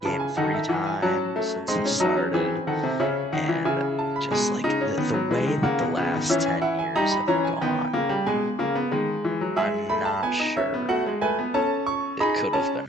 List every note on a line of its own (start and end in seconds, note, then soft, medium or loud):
0.00 0.34 E4 medium
0.00 0.36 B4 medium
0.05 0.26 C#3 medium
0.05 0.21 A5 medium
0.20 0.37 G#5 medium
0.37 0.58 D#3 medium
0.37 1.01 D#4 medium
0.37 1.02 A4 medium
0.37 0.53 F#5 medium
0.54 0.70 E5 medium
0.69 0.90 E3 medium
0.69 0.86 F#5 medium
0.86 1.03 G#5 medium
1.02 1.23 F#3 medium
1.02 1.67 C#4 medium
1.02 1.67 F#4 medium
1.02 1.67 A5 medium
1.36 1.57 A3 medium
1.68 1.89 G#3 medium
1.68 1.85 C4 medium
1.68 1.89 D#4 medium
1.68 1.89 C6 medium
1.85 2.01 C#4 medium
2.00 2.21 F#3 medium
2.00 2.17 D#4 medium
2.00 2.22 F#4 medium
2.00 2.21 A5 medium
2.17 2.34 C#4 medium
2.34 2.54 E3 medium
2.34 2.98 C4 medium
2.34 2.55 G#4 medium
2.34 2.55 G#5 medium
2.67 2.83 D#3 medium
2.67 2.88 A4 medium
2.67 2.88 F#5 medium
2.84 3.00 C3 medium
3.00 3.20 C#3 medium
3.00 3.63 C#4 medium
3.00 4.27 G#4 medium
3.00 3.21 E5 medium
3.32 3.49 D#3 medium
3.32 3.53 F#5 medium
3.48 3.65 E3 medium
3.65 4.29 C#3 medium
3.65 4.29 E4 medium
3.65 3.86 G#5 medium
3.99 4.14 A5 medium
4.16 4.31 B5 medium
4.31 4.51 B2 medium
4.31 4.52 G#3 medium
4.31 5.58 G#5 medium
4.64 4.84 C#3 medium
4.64 4.80 D#4 medium
4.81 4.96 C#4 medium
4.98 5.13 D#3 medium
4.98 5.18 B3 medium
5.14 5.29 F#3 medium
5.31 5.46 E3 medium
5.31 5.51 G#3 medium
5.47 5.62 D#3 medium
5.63 5.79 C#3 medium
5.63 5.83 A#3 medium
5.63 6.26 F#5 medium
5.80 5.95 B2 medium
5.97 6.12 C#3 medium
5.97 6.17 B3 medium
6.13 6.28 D#3 medium
6.30 6.93 E3 medium
6.30 6.50 C#4 medium
6.30 6.45 E5 medium
6.46 6.61 G#5 medium
6.62 6.82 E4 medium
6.62 6.77 F#5 medium
6.79 6.94 G#5 medium
6.95 7.15 G3 medium
6.95 7.16 D#4 loud
6.95 7.11 A#5 medium
7.12 7.27 B5 medium
7.28 7.48 E3 medium
7.28 7.48 C#4 medium
7.28 7.43 A#5 medium
7.44 7.60 G#5 medium
7.61 7.81 D#3 medium
7.61 7.81 B3 medium
7.61 8.24 G5 medium
7.93 8.14 C#3 medium
7.93 8.09 A#3 medium
8.09 8.25 G3 medium
8.26 8.47 B2 medium
8.26 8.47 G#3 medium
8.26 9.54 G#5 medium
8.59 8.79 C#3 medium
8.59 8.75 A#3 medium
8.75 8.91 B3 medium
8.91 9.12 D#3 medium
8.91 9.55 G#3 medium
9.25 9.40 E3 medium
9.41 9.57 F#3 medium
9.56 9.77 G#3 medium
9.56 10.85 G#4 medium
9.56 9.77 E5 medium
9.89 10.10 A3 medium
9.89 10.06 B5 medium
10.05 10.22 A5 medium
10.23 10.39 B3 medium
10.23 10.44 G#5 medium
10.40 10.56 D#4 medium
10.57 10.73 C#4 medium
10.57 10.77 E5 medium
10.74 10.89 B3 medium
10.89 11.05 A3 medium
10.89 11.09 F#4 medium
10.89 11.09 F#5 loud
11.06 11.22 G#3 medium
11.21 11.38 A3 medium
11.21 11.42 B4 medium
11.21 11.42 G#5 loud
11.39 11.54 B3 medium
11.54 12.18 C#4 medium
11.54 12.18 A4 medium
11.54 11.75 A5 loud
11.87 12.07 C#6 loud
12.20 12.41 D#4 medium
12.20 12.84 G#4 medium
12.20 12.41 B5 loud
12.53 12.74 C#4 medium
12.53 12.73 A5 loud